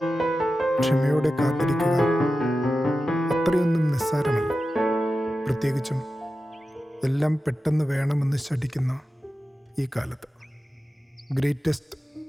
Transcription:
Already playing: E3 C5
0.20 B4
0.40 A4
0.60 C5
0.78 C3
1.38 D3
1.59 E3
1.79 F3
1.98 E3 G#4
2.20 D3
2.40 B2
2.63 C3
2.85 D3
3.08 E3
3.31 B4
4.00 A4
4.25 G#4
4.50 B4
4.75 A3 E4 A4 C#5

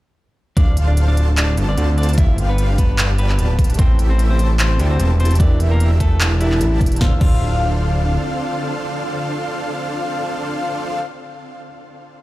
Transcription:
0.57 D1 D3 C4 D4 F4 A4 C5 D5 F5, kick, closed hi-hat
0.77 closed hi-hat
0.88 D4 D5
0.97 closed hi-hat
1.08 D4 D5
1.17 D4 F4 A4 C5 A5, closed hi-hat
1.37 D4 D5, clap, closed hi-hat
1.57 G1, closed hi-hat
1.68 D4 D5
1.78 D2, closed hi-hat
1.98 D4 D5, closed hi-hat
2.03 closed hi-hat
2.09 closed hi-hat
2.13 closed hi-hat
2.18 G1 F3 B3 D4 E4 F4 G4 B4 E5 F5, kick, closed hi-hat
2.38 closed hi-hat
2.49 B3 B4
2.58 closed hi-hat
2.78 B3 D4 F4 G4 B4 A5, kick, closed hi-hat
2.98 clap, closed hi-hat
3.18 B3 B4, closed hi-hat
3.29 clap
3.39 D1, closed hi-hat
3.59 kick, closed hi-hat
3.64 closed hi-hat
3.70 closed hi-hat
3.74 A3 A4, closed hi-hat
3.79 A1 C3 A3 C4 E4 G4 A4 C5 E5 G5, kick, closed hi-hat
3.99 closed hi-hat
4.10 C4 C5
4.19 closed hi-hat
4.30 C4 C5
4.39 C4 E4 G4 A4 A5, closed hi-hat
4.59 C4 C5, clap, closed hi-hat
4.77 D2 A3 A4 C5 E5 G5, closed hi-hat
4.91 C4 C5
5.00 E1, closed hi-hat
5.20 C4 C5, closed hi-hat
5.25 closed hi-hat
5.31 closed hi-hat
5.35 E3 D4, closed hi-hat
5.40 E1 D3 G3 D4 E4 G4 A#4 D5 E5, kick, closed hi-hat
5.60 closed hi-hat
5.71 A#3 A#4
5.80 closed hi-hat
6.00 A3 D4 E4 G4 A4 A#4 A5, kick, closed hi-hat
6.21 clap, closed hi-hat
6.39 E3 D4 E4 G4 A#4 E5, closed hi-hat
6.51 D4 E4 G4 A#4 A5, clap
6.61 A1, closed hi-hat
6.81 E1, kick, closed hi-hat
6.86 closed hi-hat
6.92 closed hi-hat
6.96 D3 D4, closed hi-hat
7.01 D1 D3 C4 D4 F4 A4 C5 F5 E6, kick, snare
7.18 D1 D3 D4 F4 A4 C5 F5, kick, crash
7.22 C5 E6

